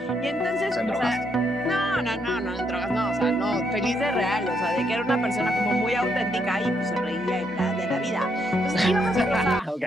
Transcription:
Already playing: B1 F#3 A3 B3 D4 A4 B4
0.09 B3 E5
0.40 F#4
0.72 F#5
1.03 B3 F#5
1.34 B3 D5
1.65 E4
1.97 B3
2.28 F#4
2.59 E5 F#5
2.90 B3
3.21 B3
3.53 E4 F#5
3.84 B3 G5
4.15 F#4
4.46 F#5 A5
4.78 B3
5.09 B3 F#5
5.40 E4
5.71 B3
6.02 F#4 D5
6.34 D5 F#5
6.65 B3
6.96 B4
7.28 B4
7.59 F#3 E5
7.90 C#4
8.14 E4
8.21 C#5 F#5
8.53 F#3
8.73 C#3
8.84 F#3 G5
9.15 B3 F#5
9.47 F#3

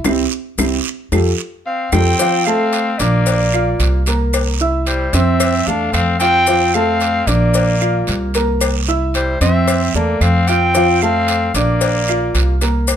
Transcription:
0.04 C2 C4 E4 G4, low bongo, long guiro, claves, maracas
0.58 C2 C4 E4 G4, low bongo, long guiro, claves, maracas
1.12 F2 F4 G4 A4, low bongo, long guiro, claves, maracas
1.66 C4 F5
1.92 F2 C4 F4 G4 A4 G5, low bongo, long guiro, claves, maracas
2.19 F3 F4 F5, cowbell, long guiro, maracas
2.45 A3 C4 A4 F5 A5, claves, maracas
2.73 cowbell, short guiro, maracas
2.98 A#1 A#3 D4 D5 D6, cowbell, short guiro, maracas
3.26 cowbell, long guiro, maracas
3.53 F4 F5 F6, claves, maracas
3.80 C2, cowbell, short guiro, maracas
4.06 A#3 A#4 A#5, cowbell, short guiro, maracas
4.33 cowbell, long guiro, claves, maracas
4.60 E4 E5 E6, maracas
4.87 G3 C5, cowbell, short guiro, maracas
5.13 F2 C4 C5 E5 C6, cowbell, short guiro, maracas
5.40 cowbell, long guiro, claves, maracas
5.66 E2 A3 D4 A4 F5 A5, maracas
5.92 F2 C4 F5, cowbell, short guiro, claves, maracas
6.19 C4 F4 F5 G5 F6, cowbell, short guiro, maracas
6.47 F3 F4 F5, cowbell, long guiro, maracas
6.73 A3 C4 A4 F5 A5, claves, maracas
7.00 cowbell, short guiro, maracas
7.26 A#1 A#3 D4 D5 D6, cowbell, short guiro, maracas
7.54 cowbell, long guiro, maracas
7.81 F4 F5 F6, claves, maracas
8.07 C2, cowbell, short guiro, maracas
8.34 A#3 A#4 A#5, cowbell, short guiro, maracas
8.61 cowbell, long guiro, claves, maracas
8.88 E4 E5 E6, maracas
9.14 G3 C5, cowbell, short guiro, maracas
9.41 F2 C4 C5 E5 C6, cowbell, short guiro, maracas
9.68 cowbell, long guiro, claves, maracas
9.94 E2 A3 A#3 A4 D5 A5, maracas
10.21 F2 C4 F5, cowbell, short guiro, claves, maracas
10.48 C4 F4 F5 G5 F6, cowbell, short guiro, maracas
10.75 F3 F4 F5, cowbell, long guiro, maracas
11.01 A3 C4 A4 F5 A5, claves, maracas
11.28 cowbell, short guiro, maracas
11.54 A#1 A#3 D4 D5 D6, cowbell, short guiro, maracas
11.81 cowbell, long guiro, maracas
12.08 F4 F5 F6, claves, maracas
12.35 C2, cowbell, short guiro, maracas
12.61 A#3 A#4 A#5, cowbell, short guiro, maracas
12.87 cowbell, long guiro, claves, maracas

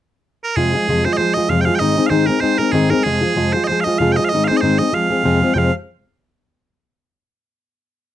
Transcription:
0.44 A#4
0.56 F2 C3 F3 G#3 F4 G#4
0.74 F3 G#3 F4 G#4
0.89 F2 C3 F3 G#3 F4 G#4
1.05 F3 G#3 F4 G#4 C5
1.13 D#5
1.17 F3 G#3 F4 G#4 C5
1.34 F4 G#4 D#5
1.38 F3 G#3
1.49 F2 C3 F3 G#3 F4 G#4 F5
1.61 G5
1.65 G#3 F4 G#4 F5
1.70 F3
1.75 G5
1.79 G#2 D#3 G#3 C4 D#4 G#4 D#5
1.97 G#3 C4 D#4 G#4
2.06 G#2 D#3 G#3 C5 F5
2.11 C4 D#4 G#4
2.26 G#3 C4 D#4 G#4 A#4
2.40 G#3 C4 D#4 G#4 C5
2.58 G#3 C4 D#4 G#4 A#4
2.72 G#2 D#3 G#3 C4 D#4 G#4
2.90 G#3 C4 D#4 G#4 A#4
3.03 F2 C3 F3 G#3 F4 G#4
3.22 F3 G#3 F4 G#4
3.36 F2 C3 F3 G#3 F4 G#4
3.53 G#3 F4 G#4 C5
3.57 F3
3.64 C5 D#5
3.69 F3 G#3 F4 G#4
3.80 D#5 F5
3.87 F3 G#3 F4 G#4
3.98 F2 C3 F3 G#3 F4 G#4 F5
4.12 G5
4.16 F4 G#4 D#5
4.21 F3 G#3 F5
4.29 D#5
4.33 G#2 D#3 G#3 C4 D#4 G#4
4.44 C5 F5
4.50 G#3 C4 D#4 G#4
4.57 C5 D#5
4.62 G#2 D#3 G#3 C4 D#4 G#4
4.78 C4 D#4 G#4 D#5
4.82 G#3
4.93 F3 G#3 C4 G#4 F5
5.10 F3 G#3 C4 G#4
5.23 F2 C3 F3 G#3 C4 G#4
5.42 F3 G#3 C4 G#4
5.54 F2 C3 F3 G#3 C4 G#4 G5
5.58 F5

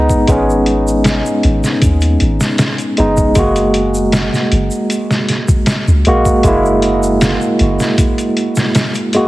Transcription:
Already playing: G#3 B3 D#4
0.10 kick, shaker
0.27 G#1 G#3 B3 C#4, kick, closed hi-hat, shaker
0.50 shaker
0.66 closed hi-hat
0.88 shaker
1.04 snare, closed hi-hat, shaker
1.26 shaker
1.43 G#1, closed hi-hat
1.64 snare, shaker
1.82 D#2, kick, closed hi-hat, shaker
2.01 closed hi-hat, shaker
2.20 G#1, closed hi-hat
2.41 snare, shaker
2.58 snare, closed hi-hat, shaker
2.78 closed hi-hat, shaker
2.97 F#1 G#3 B3 D#4, closed hi-hat
3.17 kick, shaker
3.35 F#1 G#3 A#3 F#4, kick, closed hi-hat, shaker
3.56 closed hi-hat, shaker
3.74 closed hi-hat
3.95 shaker
4.12 snare, closed hi-hat, shaker
4.34 snare, shaker
4.52 F#1, closed hi-hat
4.71 shaker
4.90 closed hi-hat, shaker
5.11 snare, shaker
5.28 snare, closed hi-hat
5.48 kick, shaker
5.66 snare, closed hi-hat, shaker
5.88 C#2, shaker
6.05 A#1 G#3 A#3 F#4, closed hi-hat
6.25 kick, shaker
6.43 F#1 G#3 A#3, kick, closed hi-hat, shaker
6.48 E4
6.65 shaker
6.82 closed hi-hat
7.03 shaker
7.21 snare, closed hi-hat, shaker
7.41 shaker
7.59 F#1, closed hi-hat
7.80 snare, shaker
7.98 kick, closed hi-hat, shaker
8.18 closed hi-hat, shaker
8.37 closed hi-hat
8.56 snare, shaker
8.75 snare, closed hi-hat, shaker
8.94 closed hi-hat, shaker
9.13 G#3 A#3 F#4, closed hi-hat

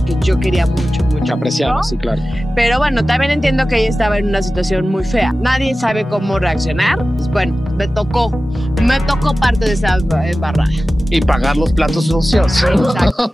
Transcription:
Already playing: B1 B2 D#3 F#3 B3 D#4 B4 D#5 G#5
0.11 D#3, closed hi-hat
0.22 B1, kick, closed hi-hat
0.33 F#3 B3, closed hi-hat
0.44 closed hi-hat
0.55 B1 D#3, kick, open hi-hat
0.66 closed hi-hat
0.77 B2, snare, closed hi-hat
0.88 closed hi-hat
0.99 B1 D#3, kick, closed hi-hat
1.11 closed hi-hat
1.22 B3 D#4
1.44 D#3
1.66 D#1 D#3 D#4 C#5 F#5
1.89 F#3
2.11 D#3 A#3
2.33 D#1 F#3
2.55 D#3
2.77 D#1 F#3
2.99 D#2 D#3 D#4
3.22 F#3
3.44 D#1 D#3
3.66 F#3
3.77 D#1
3.88 D#3 A#3
4.00 A#1
4.11 D#1 F#3
4.33 D#3
4.55 D#1 F#3
4.77 D#3 D#4
5.00 D#1 F#3
5.22 B1 B2 B3 B4 D#5
5.44 D#3
5.66 F#3 B3
5.88 B2 D#3
6.11 B2
6.33 B1 D#3
6.55 B1 B3 D#4
6.77 D#3 F#3
6.88 B1
6.99 B1 B2 B3
7.22 D#3
7.33 B1
7.44 F#3 B3
7.66 B1 D#3
7.89 B2
8.11 B1 D#3
8.33 B3 D#4
8.55 B1 D#3
8.77 D#1 D#2 C#3 D#3 F#3, kick, closed hi-hat
8.88 closed hi-hat
9.00 F#3, closed hi-hat
9.11 closed hi-hat
9.22 D#3 A#3, closed hi-hat
9.29 closed hi-hat
9.37 closed hi-hat
9.44 D#1 F#3, kick, closed hi-hat
9.55 closed hi-hat
9.66 D#3, snare, closed hi-hat
9.77 closed hi-hat
9.88 D#1 F#3, kick, closed hi-hat
10.00 closed hi-hat
10.11 D#2 D#3 D#4, closed hi-hat
10.33 F#3, closed hi-hat
10.55 D#1 D#3, kick, closed hi-hat
10.66 closed hi-hat
10.77 F#3, closed hi-hat
10.88 D#1, kick, closed hi-hat
10.99 D#3 A#3, closed hi-hat
11.07 A#1, closed hi-hat
11.14 closed hi-hat
11.22 D#1 F#3, kick, closed hi-hat
11.33 closed hi-hat
11.44 D#3, snare, closed hi-hat
11.55 closed hi-hat
11.66 D#1 F#3, kick, closed hi-hat
11.77 closed hi-hat
11.88 D#3 D#4, snare, closed hi-hat
12.11 D#1 F#3, closed hi-hat
12.33 B1 D#2 B2 F#3 B3, kick, closed hi-hat
12.44 closed hi-hat
12.55 D#3, closed hi-hat
12.66 closed hi-hat
12.77 F#3 B3, closed hi-hat
12.85 closed hi-hat
12.92 closed hi-hat
12.99 B2 D#3, kick, closed hi-hat

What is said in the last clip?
que yo quería mucho, mucho. te apreciaba, mucho. sí, claro. Pero bueno, también entiendo que ella estaba en una situación muy fea. Nadie sabe cómo reaccionar. Pues bueno, pues me tocó, me tocó parte de esa embarrada. Y pagar los platos sucios. Exacto.